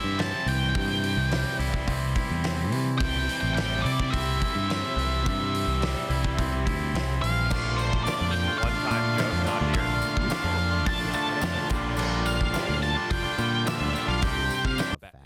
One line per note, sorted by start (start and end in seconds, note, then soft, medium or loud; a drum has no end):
0.00 0.74 C3 medium
0.00 2.99 E3 medium
0.00 1.31 G3 medium
0.00 3.00 G3 medium
0.00 0.18 C4 medium
0.00 3.00 C4 medium
0.00 1.59 E4 medium
0.00 3.01 E4 medium
0.00 0.20 E5 medium
0.04 0.31 G2 medium
0.18 1.87 C4 medium
0.18 0.48 A5 loud
0.18 snare loud
0.18 open hi-hat medium
0.46 0.73 C2 medium
0.46 2.71 E3 medium
0.46 1.56 G5 medium
0.46 open hi-hat medium
0.75 1.15 G2 medium
0.75 2.99 C3 medium
0.75 kick loud
0.75 open hi-hat medium
1.04 open hi-hat medium
1.17 1.43 C2 medium
1.31 3.55 G3 medium
1.31 snare loud
1.31 open hi-hat medium
1.59 1.86 C2 medium
1.59 2.15 E4 medium
1.59 open hi-hat medium
1.74 kick medium
1.87 2.14 C2 medium
1.87 2.43 C4 medium
1.87 kick loud
1.87 open hi-hat medium
2.15 3.84 E4 medium
2.15 kick medium
2.15 open hi-hat medium
2.30 2.72 E2 medium
2.44 4.12 C4 medium
2.44 snare loud
2.44 open hi-hat medium
2.72 2.99 C3 medium
2.72 4.95 E3 medium
2.72 open hi-hat medium
2.98 3.27 C2 medium
2.98 4.40 C3 medium
2.98 7.50 E3 medium
2.98 7.50 G3 medium
2.98 7.46 C4 medium
2.98 7.50 C4 medium
2.98 7.51 E4 medium
2.98 7.46 G4 medium
2.98 7.46 E5 medium
2.98 3.40 G5 loud
2.98 kick loud
2.98 open hi-hat medium
3.29 open hi-hat medium
3.41 3.82 A1 medium
3.41 3.53 G5 loud
3.55 4.96 G3 medium
3.55 3.85 G5 loud
3.55 snare loud
3.55 open hi-hat medium
3.82 4.11 C3 medium
3.82 4.38 E4 medium
3.82 4.12 D5 medium
3.82 open hi-hat soft
4.00 kick medium
4.10 4.40 C2 medium
4.10 4.67 C4 medium
4.10 6.89 E5 medium
4.10 kick loud
4.10 open hi-hat medium
4.39 5.81 E4 medium
4.39 kick medium
4.39 open hi-hat medium
4.55 4.81 G2 medium
4.68 6.09 C4 medium
4.68 snare loud
4.68 open hi-hat medium
4.96 5.23 C2 medium
4.96 6.37 E3 medium
4.96 open hi-hat medium
5.24 5.65 G2 medium
5.24 6.65 C3 medium
5.24 kick loud
5.24 open hi-hat medium
5.55 open hi-hat medium
5.67 5.94 C2 medium
5.81 7.21 G3 medium
5.81 snare loud
5.81 open hi-hat medium
6.10 6.36 C2 medium
6.10 6.64 E4 medium
6.10 open hi-hat medium
6.24 kick medium
6.37 6.65 C2 loud
6.37 6.94 C4 medium
6.37 kick loud
6.37 open hi-hat medium
6.65 6.92 D2 medium
6.65 7.50 E4 medium
6.65 kick medium
6.65 open hi-hat medium
6.93 7.19 C2 medium
6.93 7.50 C4 medium
6.93 snare loud
6.93 open hi-hat medium
7.22 7.47 A#1 medium
7.22 7.50 E3 medium
7.22 7.80 F5 loud
7.22 7.75 F6 medium
7.22 open hi-hat medium
7.50 7.90 A#1 medium
7.50 8.04 A#2 medium
7.50 8.04 D3 medium
7.50 8.06 A3 loud
7.50 11.67 D4 medium
7.50 8.06 D4 medium
7.50 8.07 F4 loud
7.50 14.19 A4 medium
7.50 9.72 A5 medium
7.50 kick loud
7.50 crash loud
7.50 tambourine medium
7.77 8.03 C5 medium
7.77 8.04 C6 medium
7.77 tambourine medium
7.93 8.06 A#1 medium
7.93 kick medium
8.04 8.52 A#2 medium
8.04 8.33 D3 medium
8.04 8.20 A3 loud
8.04 8.20 D4 medium
8.04 8.19 F4 loud
8.04 8.34 D5 medium
8.04 8.32 D6 medium
8.04 open hi-hat medium
8.04 tambourine medium
8.08 snare loud
8.19 8.47 F2 medium
8.19 8.33 A3 medium
8.19 8.34 D4 medium
8.19 8.35 F4 medium
8.31 8.58 G5 loud
8.31 8.60 G6 medium
8.31 muted clean electric guitar stroke soft
8.35 9.19 F4 medium
8.35 tambourine soft
8.48 8.76 A3 medium
8.48 8.76 D4 medium
8.48 8.75 F4 medium
8.58 9.40 F5 loud
8.58 9.42 F6 medium
8.63 8.76 A1 loud
8.63 9.47 D4 medium
8.63 kick loud
8.63 open hi-hat medium
8.63 tambourine soft
8.75 8.89 A3 medium
8.75 8.90 D4 medium
8.75 8.90 F4 medium
8.89 9.30 A#2 medium
8.89 9.16 D3 medium
8.89 9.17 A3 medium
8.89 9.18 D4 medium
8.89 9.18 F4 medium
8.89 tambourine medium
9.17 9.65 A#2 loud
9.17 9.44 D3 medium
9.17 9.32 A3 medium
9.17 9.32 D4 loud
9.17 9.31 F4 loud
9.17 snare loud
9.17 open hi-hat medium
9.17 tambourine medium
9.31 9.45 F2 medium
9.31 9.45 A3 medium
9.31 9.46 D4 medium
9.31 9.47 F4 medium
9.45 9.73 D3 medium
9.45 9.61 A3 medium
9.45 9.60 D4 medium
9.45 9.59 F4 medium
9.45 tambourine medium
9.60 9.74 D2 medium
9.60 9.74 A3 medium
9.60 9.75 D4 medium
9.60 9.76 F4 medium
9.73 10.01 A#1 medium
9.73 10.29 A#2 medium
9.73 10.29 D3 loud
9.73 10.29 A3 loud
9.73 10.31 D4 loud
9.73 10.31 F4 loud
9.73 10.86 F5 medium
9.73 14.95 G5 medium
9.73 10.82 F6 medium
9.73 kick loud
9.73 open hi-hat medium
9.73 tambourine medium
10.02 tambourine medium
10.17 10.30 A#2 medium
10.17 kick medium
10.30 10.76 A#2 medium
10.30 10.56 D3 medium
10.30 10.44 A3 medium
10.30 10.45 D4 loud
10.30 10.43 F4 loud
10.30 snare loud
10.30 open hi-hat medium
10.30 tambourine medium
10.43 10.87 F2 medium
10.43 10.56 A3 medium
10.43 10.58 D4 medium
10.43 10.58 F4 medium
10.57 11.40 F4 medium
10.57 muted clean electric guitar stroke medium
10.57 tambourine soft
10.71 11.00 A3 medium
10.71 11.00 D4 medium
10.71 10.98 F4 medium
10.86 11.13 A#1 medium
10.86 12.54 D4 medium
10.86 11.14 A5 loud
10.86 11.13 A6 medium
10.86 kick loud
10.86 open hi-hat medium
10.86 tambourine soft
10.99 11.12 A3 medium
10.99 11.14 D4 medium
10.99 11.14 F4 medium
11.13 11.40 D3 medium
11.13 11.40 A3 medium
11.13 11.41 D4 medium
11.13 11.41 F4 medium
11.13 11.67 A5 loud
11.13 11.67 A6 medium
11.13 tambourine medium
11.41 11.56 F2 medium
11.41 11.67 A#2 medium
11.41 11.68 D3 loud
11.41 11.56 A3 loud
11.41 11.55 D4 loud
11.41 11.54 F4 loud
11.41 snare loud
11.41 open hi-hat medium
11.41 tambourine loud
11.55 11.69 A3 medium
11.55 11.70 D4 medium
11.55 11.68 F4 medium
11.69 11.97 A#1 medium
11.69 11.95 A#2 medium
11.69 11.96 D3 loud
11.69 11.84 G3 loud
11.69 11.83 D4 loud
11.69 11.81 F4 loud
11.69 14.21 F4 medium
11.69 kick loud
11.69 tambourine medium
11.83 11.97 G3 medium
11.83 11.97 D4 medium
11.83 11.98 F4 medium
11.96 12.38 A#1 loud
11.96 12.51 A#2 medium
11.96 12.52 D3 medium
11.96 12.53 G3 medium
11.96 12.54 D4 loud
11.96 12.53 F4 loud
11.96 tambourine medium
11.96 crash loud
12.26 12.78 F5 loud
12.26 12.79 F6 medium
12.26 tambourine medium
12.41 12.54 A#1 medium
12.41 kick medium
12.52 12.95 A#2 medium
12.52 12.79 D3 medium
12.52 12.67 G3 loud
12.52 12.66 D4 loud
12.52 12.64 F4 loud
12.52 snare loud
12.52 open hi-hat medium
12.52 tambourine loud
12.66 12.95 D2 medium
12.66 12.80 G3 medium
12.66 12.80 D4 medium
12.66 12.80 F4 medium
12.80 13.65 F4 medium
12.80 13.11 A5 loud
12.80 13.09 A6 medium
12.80 muted clean electric guitar stroke soft
12.80 tambourine soft
12.95 13.23 G3 medium
12.95 13.23 D4 medium
12.95 13.21 F4 medium
13.11 13.24 F1 loud
13.11 13.94 D4 medium
13.11 13.68 G5 loud
13.11 13.63 G6 medium
13.11 kick loud
13.11 open hi-hat medium
13.11 tambourine soft
13.22 13.36 G3 medium
13.22 13.37 D4 medium
13.22 13.37 F4 medium
13.37 13.78 A#2 medium
13.37 13.65 D3 medium
13.37 13.65 G3 medium
13.37 13.66 D4 medium
13.37 13.66 F4 medium
13.37 tambourine medium
13.65 14.08 A#2 medium
13.65 13.91 D3 loud
13.65 13.80 G3 loud
13.65 13.80 D4 medium
13.65 13.78 F4 loud
13.65 14.06 E5 loud
13.65 14.06 E6 medium
13.65 snare loud
13.65 open hi-hat medium
13.65 tambourine loud
13.79 13.93 D2 medium
13.79 13.92 G3 medium
13.79 13.94 D4 medium
13.79 13.93 F4 medium
13.93 14.20 D3 medium
13.93 14.07 G3 medium
13.93 14.07 D4 medium
13.93 14.06 F4 medium
13.93 tambourine medium
14.07 14.21 B1 medium
14.07 14.20 G3 medium
14.07 14.22 D4 medium
14.07 14.20 F4 medium
14.07 14.23 F5 medium
14.07 14.22 F6 medium
14.21 14.77 C3 medium
14.21 14.78 G3 medium
14.21 14.78 C4 loud
14.21 14.79 D4 medium
14.21 14.95 D4 medium
14.21 14.79 G4 loud
14.21 14.95 C5 medium
14.21 14.66 G5 loud
14.21 14.63 G6 medium
14.21 kick loud
14.21 open hi-hat medium
14.21 tambourine medium
14.50 tambourine medium
14.65 14.78 C3 medium
14.65 14.79 F5 medium
14.65 14.79 F6 medium
14.65 kick medium
14.78 14.95 C3 medium
14.78 14.95 G3 loud
14.78 14.92 C4 medium
14.78 14.92 D4 medium
14.78 14.91 G4 loud
14.78 14.95 G5 loud
14.78 14.95 G6 medium
14.78 snare loud
14.78 open hi-hat medium
14.78 tambourine medium